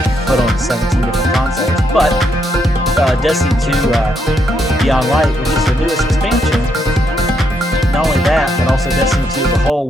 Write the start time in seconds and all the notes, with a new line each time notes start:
Already playing: D#4 A#4 D#5
0.06 F3 C4 F4 C5, kick, closed hi-hat, crash, tambourine
0.16 F3, closed hi-hat
0.27 F1 F3 F#4, open hi-hat, tambourine, high woodblock
0.38 F1 F3 C4, closed hi-hat, tambourine
0.49 F3 C5, kick, clap, closed hi-hat
0.60 F1 F3 F#4, closed hi-hat
0.70 F3, open hi-hat, tambourine, high woodblock
0.81 F1 F3, closed hi-hat, tambourine
0.92 F3 F#4, kick, closed hi-hat, tambourine
1.03 F3 C4, closed hi-hat, high woodblock
1.14 D#1 F3 F5, open hi-hat, tambourine
1.24 F2 F3 F#4, closed hi-hat, tambourine
1.34 F3 C4, kick, clap, closed hi-hat, tambourine
1.46 F1 F3, closed hi-hat, high woodblock
1.57 F3 F#4, open hi-hat, tambourine
1.67 F2 F3, closed hi-hat, tambourine
1.78 C4, kick, closed hi-hat, tambourine, high woodblock
1.89 F3 F#4, closed hi-hat
2.00 F1 F3, open hi-hat, tambourine
2.11 F1 C4, closed hi-hat, tambourine
2.21 F3 F#4, kick, clap, closed hi-hat, high woodblock
2.32 F1 F3, closed hi-hat
2.43 open hi-hat, tambourine
2.54 F1 F3 F#4, closed hi-hat, tambourine, high woodblock
2.64 F3, kick, closed hi-hat, tambourine
2.75 C4, closed hi-hat
2.86 D#1 F3 F#4, open hi-hat, tambourine
2.96 F2 F3, closed hi-hat, tambourine, high woodblock
3.08 C4, kick, clap, closed hi-hat, tambourine
3.19 F1 F3 F#4, closed hi-hat
3.29 F3, open hi-hat, tambourine, high woodblock
3.40 F2 F3, closed hi-hat, tambourine
3.51 A#3 D#4 F4, kick, closed hi-hat, tambourine
3.62 D#3, closed hi-hat
3.73 D#1 D#3, open hi-hat, tambourine, high woodblock
3.83 D#1 A#3 F4 A#4, tambourine
3.94 D#3, kick, clap, closed hi-hat, tambourine
4.05 D#1 D#3, closed hi-hat, high woodblock
4.16 F4, open hi-hat, tambourine
4.26 D#1 D#3, closed hi-hat, tambourine
4.37 D#3, kick, closed hi-hat, tambourine
4.48 A#3 F4, closed hi-hat, high woodblock
4.52 D#5
4.59 A#1 D#3, open hi-hat, tambourine
4.69 D#2 D#3, tambourine
4.80 A#3 F4, kick, clap, closed hi-hat, tambourine, high woodblock
4.91 D#1 D#3, closed hi-hat
5.01 D#3, open hi-hat, tambourine
5.13 D#2 D#3 F4, closed hi-hat, tambourine
5.24 D#3 D#4, kick, closed hi-hat, tambourine, high woodblock
5.34 D#3, closed hi-hat
5.45 D#1 D#3 F4, open hi-hat, tambourine
5.56 D#1 D#3 D#4, closed hi-hat, tambourine, high woodblock
5.67 D#3, kick, clap, closed hi-hat
5.78 D#1 D#3 F4, closed hi-hat
5.88 D#3, open hi-hat, tambourine
5.99 D#1 D#3, closed hi-hat, tambourine, high woodblock
6.10 D#3 F4, kick, closed hi-hat, tambourine
6.21 D#3 C4, closed hi-hat
6.31 A#1 D#3 A#3, open hi-hat, tambourine, high woodblock
6.42 D#2 D#3 F3, closed hi-hat, tambourine
6.53 G3 A#3, kick, clap, closed hi-hat, tambourine
6.64 D#1 D#3, closed hi-hat
6.75 D#3 F3, open hi-hat, tambourine, high woodblock
6.85 D#1 D#3, closed hi-hat, tambourine
6.96 C4 F4, kick, closed hi-hat, tambourine
7.07 F3 F#4, closed hi-hat
7.17 F1 F3, open hi-hat, tambourine, high woodblock
7.28 F1 C4, closed hi-hat, tambourine
7.39 F3 F#4, kick, clap, closed hi-hat, tambourine
7.50 F1 F3, closed hi-hat
7.61 C5, open hi-hat, tambourine, high woodblock
7.72 F1 F3 F#4, closed hi-hat, tambourine
7.77 F5
7.83 F3, kick, closed hi-hat, tambourine
7.93 C4, closed hi-hat, high woodblock
8.04 D#1 F3 F#4, open hi-hat, tambourine
8.15 F2 F3, closed hi-hat, tambourine
8.26 C4, kick, clap, closed hi-hat
8.37 F1 F3 F#4, closed hi-hat, high woodblock
8.47 F3, open hi-hat, tambourine
8.58 F2 F3, closed hi-hat, tambourine
8.69 C4 F#4, kick, closed hi-hat, tambourine, high woodblock
8.80 F3, closed hi-hat
8.90 F1 F3, open hi-hat, tambourine
9.01 F1 C4 F#4, tambourine
9.12 F3, kick, clap, closed hi-hat, tambourine, high woodblock
9.23 F1 F3, closed hi-hat
9.34 F#4, open hi-hat, tambourine
9.44 F1 F3, closed hi-hat, tambourine, high woodblock
9.55 F3, kick, closed hi-hat, tambourine
9.66 C4 F#4, closed hi-hat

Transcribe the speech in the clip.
put on 17 different consoles, but uh, Destiny 2 uh, Beyond Light, which is the newest expansion. Not only that, but also Destiny 2 as a whole,